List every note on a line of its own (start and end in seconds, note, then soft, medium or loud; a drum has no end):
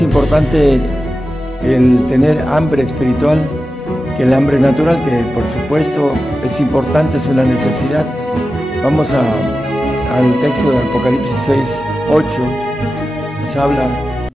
0.00 0.13 G#2 medium
0.00 0.10 G#2 medium
0.00 0.13 D#3 soft
0.00 0.29 G#3 soft
0.00 0.13 D#4 soft
0.00 0.11 G#4 medium
0.00 0.85 G#4 soft
0.00 0.13 D#5 soft
0.00 0.13 D#6 soft
0.10 0.18 E2 medium
0.10 2.39 E3 medium
0.10 0.27 F#3 medium
0.10 0.28 E4 medium
0.10 0.68 F#4 medium
0.10 4.57 B4 medium
0.10 0.67 F#5 medium
0.10 4.57 F#5 medium
0.10 0.68 F#5 medium
0.10 concert bass drum medium
0.10 crash medium
0.28 0.37 E2 soft
0.28 0.36 F#3 soft
0.28 1.42 G#3 soft
0.28 0.36 F#4 soft
0.48 0.56 E2 soft
0.48 0.56 F#3 soft
0.48 1.61 F#4 soft
0.48 0.56 G#4 soft
0.67 0.75 E2 medium
0.67 0.75 F#3 soft
0.67 1.05 E4 medium
0.67 0.75 F#4 medium
0.67 1.05 E5 medium
0.67 1.04 E5 soft
0.86 0.93 E2 medium
0.86 1.04 F#3 medium
0.86 1.04 E4 medium
0.86 1.98 G#4 medium
1.04 1.12 E2 medium
1.04 1.13 F#3 medium
1.04 1.13 F#4 medium
1.04 1.24 F#4 medium
1.04 1.80 E5 medium
1.04 1.24 F#5 medium
1.23 1.32 E2 medium
1.23 1.32 F#3 medium
1.23 1.61 E4 medium
1.23 2.38 E4 medium
1.23 1.33 G#4 medium
1.23 1.61 E5 medium
1.43 2.38 G#3 soft
1.60 1.68 E2 medium
1.60 1.78 F#3 medium
1.60 1.81 D#4 medium
1.60 1.79 E4 medium
1.60 2.73 F#4 medium
1.60 1.81 D#5 medium
1.79 1.88 E2 soft
1.79 1.87 F#3 medium
1.79 2.17 C#4 medium
1.79 1.87 F#4 medium
1.79 2.18 C#5 medium
1.79 2.17 E5 medium
1.97 2.07 E2 medium
1.97 2.05 F#3 medium
1.97 2.06 G#4 medium
1.97 2.38 G#4 medium
2.17 2.26 E2 soft
2.17 2.25 F#3 medium
2.17 2.91 B3 medium
2.17 2.25 F#4 medium
2.17 2.93 B4 medium
2.17 2.92 B4 medium
2.17 2.39 E5 medium
2.35 2.45 D#2 medium
2.35 3.48 D#3 medium
2.35 2.53 F#3 medium
2.35 2.53 B3 medium
2.56 2.64 D#2 medium
2.56 2.63 F#3 medium
2.56 3.67 F#3 soft
2.56 2.64 D#4 medium
2.74 2.82 D#2 medium
2.74 2.81 F#3 soft
2.74 3.11 F#4 medium
2.74 2.81 F#4 medium
2.93 3.01 D#2 medium
2.93 3.01 F#3 soft
2.93 3.30 D#4 loud
2.93 3.00 D#4 medium
2.93 3.29 B4 medium
2.93 3.30 D#5 medium
3.11 3.20 D#2 medium
3.11 3.29 F#3 medium
3.11 3.29 B3 medium
3.11 3.85 F#4 medium
3.30 3.39 D#2 medium
3.30 3.37 F#3 medium
3.30 3.49 C#4 medium
3.30 3.37 D#4 medium
3.30 4.04 B4 medium
3.30 3.49 C#5 medium
3.49 3.57 D#2 medium
3.49 4.63 D#3 medium
3.49 3.57 F#3 medium
3.49 4.06 B3 medium
3.49 3.57 F#4 medium
3.49 4.06 B4 medium
3.49 4.05 B4 medium
3.68 4.79 F#3 medium
3.86 3.94 D#2 medium
3.86 4.04 F#3 medium
3.86 4.04 B3 medium
3.86 4.23 F#4 medium
4.05 4.13 D#2 medium
4.05 4.14 F#3 medium
4.05 4.60 D#4 loud
4.05 4.13 D#4 medium
4.05 4.41 B4 medium
4.05 4.61 D#5 medium
4.24 4.32 D#2 medium
4.24 4.32 F#3 medium
4.24 4.97 F#4 medium
4.24 4.32 F#4 medium
4.42 4.51 D#2 medium
4.42 4.51 F#3 medium
4.42 4.51 D#4 medium
4.42 4.63 B4 medium
4.60 4.68 D2 medium
4.60 6.86 D3 medium
4.60 4.80 F#3 medium
4.60 4.80 A3 medium
4.60 5.18 G#4 loud
4.60 6.81 D5 medium
4.60 9.04 F#5 medium
4.60 5.16 G#5 medium
4.60 5.17 G#5 loud
4.80 4.89 D2 medium
4.80 5.93 F#3 medium
4.80 4.89 F#3 medium
4.80 4.89 D4 medium
4.98 5.07 D2 medium
4.98 5.08 F#3 medium
4.98 5.35 F#4 medium
4.98 5.08 F#4 medium
5.18 5.27 D2 medium
5.18 5.27 F#3 medium
5.18 5.26 D4 medium
5.18 5.55 F#4 medium
5.18 5.55 D5 medium
5.18 5.55 F#5 medium
5.18 5.56 F#5 medium
5.37 5.45 D2 medium
5.37 5.54 F#3 loud
5.37 5.54 A3 medium
5.37 6.12 F#4 medium
5.56 5.64 D2 medium
5.56 5.64 F#3 medium
5.56 5.64 D4 medium
5.56 5.63 G#4 loud
5.56 6.30 D5 medium
5.56 5.64 G#5 medium
5.56 5.74 G#5 medium
5.74 5.83 D2 medium
5.74 5.83 F#3 medium
5.74 6.87 D4 medium
5.74 6.11 F#4 loud
5.74 5.84 F#4 medium
5.74 6.11 F#5 medium
5.95 9.11 F#3 medium
6.11 6.20 D2 medium
6.11 6.30 F#3 loud
6.11 6.29 A3 medium
6.11 6.30 E4 loud
6.11 6.48 F#4 medium
6.11 6.30 E5 medium
6.31 6.39 D2 medium
6.31 6.39 F#3 medium
6.31 6.67 D4 loud
6.31 6.39 D4 medium
6.31 6.66 D5 medium
6.31 6.68 D5 medium
6.31 6.66 D5 medium
6.49 6.57 D2 medium
6.49 6.57 F#3 medium
6.49 7.22 F#4 medium
6.49 6.57 F#4 medium
6.68 6.76 D2 medium
6.68 6.76 F#3 medium
6.68 7.42 B3 loud
6.68 6.76 D4 medium
6.68 7.40 B4 medium
6.68 7.42 B4 loud
6.68 6.88 D5 medium
6.85 6.94 E2 loud
6.85 9.11 E3 medium
6.85 7.02 G#3 medium
6.85 7.02 B3 loud
6.85 9.05 B4 medium
7.03 7.13 E2 medium
7.03 7.11 G#3 medium
7.03 8.15 G#3 medium
7.03 7.11 E4 medium
7.22 7.31 E2 medium
7.22 7.30 G#3 medium
7.22 7.30 F#4 medium
7.22 8.33 F#4 medium
7.41 7.49 E2 medium
7.41 7.48 G#3 medium
7.41 7.78 D#4 loud
7.41 7.48 E4 medium
7.41 7.78 B4 medium
7.41 7.78 D#5 loud
7.41 7.79 D#5 loud
7.60 7.67 E2 loud
7.60 7.78 G#3 medium
7.60 7.77 B3 loud
7.60 8.71 G#4 medium
7.78 7.85 E2 medium
7.78 7.87 G#3 medium
7.78 7.97 C#4 loud
7.78 7.87 E4 medium
7.78 8.52 B4 medium
7.78 7.86 C#5 medium
7.78 7.98 C#5 medium
7.95 8.03 E2 medium
7.95 8.05 G#3 medium
7.95 8.53 B3 loud
7.95 9.45 E4 medium
7.95 8.04 F#4 medium
7.95 8.51 B4 loud
7.95 8.54 B4 loud
8.16 9.26 G#3 medium
8.33 8.40 E2 loud
8.33 8.52 G#3 loud
8.33 8.52 B3 loud
8.33 9.10 F#4 medium
8.51 8.59 E2 medium
8.51 8.60 G#3 medium
8.51 8.60 E4 medium
8.51 9.08 F#4 loud
8.51 8.89 B4 medium
8.51 9.07 F#5 loud
8.71 8.79 E2 medium
8.71 8.79 G#3 medium
8.71 8.79 F#4 medium
8.71 9.83 G#4 medium
8.89 8.96 E2 medium
8.89 8.97 G#3 medium
8.89 8.97 E4 medium
8.89 9.10 B4 medium
9.08 9.16 C#2 loud
9.08 11.33 C#3 medium
9.08 9.61 C#3 medium
9.08 9.25 G#3 loud
9.08 9.26 C#4 medium
9.08 9.63 E4 loud
9.08 11.28 C#5 medium
9.08 9.64 E5 loud
9.08 11.32 E5 loud
9.08 9.63 E5 loud
9.27 9.34 C#2 medium
9.27 10.37 G#3 medium
9.27 9.35 G#3 medium
9.27 9.35 E4 medium
9.45 9.53 C#2 medium
9.45 9.53 G#3 medium
9.45 10.57 E4 medium
9.45 9.53 G#4 medium
9.62 9.70 C#2 medium
9.62 9.72 G#3 medium
9.62 9.72 E4 medium
9.62 10.18 G#4 loud
9.62 10.01 C#5 medium
9.62 10.18 G#5 loud
9.62 10.20 G#5 loud
9.82 9.90 C#2 loud
9.82 10.00 G#3 loud
9.82 10.00 C#4 loud
9.82 10.92 G#4 medium
10.00 10.08 C#2 medium
10.00 10.09 G#3 medium
10.00 10.08 E4 medium
10.00 10.75 C#5 medium
10.19 10.27 C#2 medium
10.19 10.28 G#3 medium
10.19 11.34 C#4 medium
10.19 10.28 G#4 medium
10.19 11.32 B4 loud
10.19 11.31 B5 loud
10.19 11.29 B5 loud
10.38 13.57 G#3 medium
10.56 10.63 C#2 medium
10.56 10.75 G#3 medium
10.56 10.75 C#4 medium
10.56 11.33 E4 medium
10.75 10.82 C#2 medium
10.75 10.84 G#3 medium
10.75 10.85 E4 medium
10.75 11.12 C#5 medium
10.93 11.00 C#2 medium
10.93 11.03 G#3 medium
10.93 11.68 G#4 medium
10.93 11.03 G#4 medium
11.10 11.18 C#2 medium
11.10 11.33 C#5 medium
11.15 11.23 G#3 medium
11.15 11.22 E4 medium
11.29 11.37 G#1 loud
11.29 13.58 G#2 medium
11.29 11.49 A#3 loud
11.29 12.43 A#4 loud
11.29 13.51 D#5 medium
11.29 13.51 G#5 medium
11.29 12.44 A#5 loud
11.48 11.56 G#1 medium
11.48 12.61 A#3 medium
11.48 11.59 A#3 medium
11.48 11.58 D#4 medium
11.66 11.74 G#1 medium
11.66 11.76 A#3 medium
11.66 11.76 G#4 medium
11.66 12.80 G#4 medium
11.85 11.93 G#1 medium
11.85 11.95 A#3 medium
11.85 11.95 D#4 medium
11.85 12.24 D#5 medium
12.04 12.12 G#1 loud
12.04 12.24 A#3 loud
12.04 13.16 A#4 medium
12.23 12.31 G#1 medium
12.23 12.32 A#3 medium
12.23 12.33 D#4 medium
12.23 12.98 D#5 medium
12.42 12.50 G#1 medium
12.42 13.57 D#3 medium
12.42 12.51 A#3 medium
12.42 12.98 G#4 loud
12.42 12.51 G#4 medium
12.42 12.98 G#5 medium
12.42 12.99 G#5 loud
12.62 13.57 A#3 medium
12.79 12.87 G#1 medium
12.79 12.99 A#3 medium
12.79 13.57 G#4 medium
12.97 13.06 G#1 medium
12.97 13.07 A#3 medium
12.97 13.56 D#4 loud
12.97 13.08 D#4 medium
12.97 13.53 D#5 medium
12.97 13.55 D#5 medium
12.97 13.35 D#5 medium
13.16 13.24 G#1 medium
13.16 13.27 A#3 medium
13.16 13.27 G#4 medium
13.16 13.57 A#4 medium
13.35 13.43 G#1 medium
13.35 13.46 A#3 medium
13.35 13.45 D#4 medium
13.35 14.11 D#5 medium
13.53 14.29 B1 medium
13.53 14.29 B2 medium
13.53 14.08 B3 medium
13.53 14.08 D#4 medium
13.53 14.10 G#4 loud
13.53 14.08 D#5 medium
13.53 14.08 F#5 medium
13.53 14.10 G#5 loud
13.53 14.11 G#5 medium
13.74 14.29 B3 medium
13.93 14.29 F#4 medium
14.11 14.29 B3 medium
14.11 14.29 D#4 medium
14.11 14.29 F#4 medium
14.11 14.29 D#5 medium
14.11 14.29 F#5 medium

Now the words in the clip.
importante el tener hambre espiritual que el hambre natural, que por supuesto es importante, es una necesidad. Vamos a, al texto de Apocalipsis 6, 8, nos habla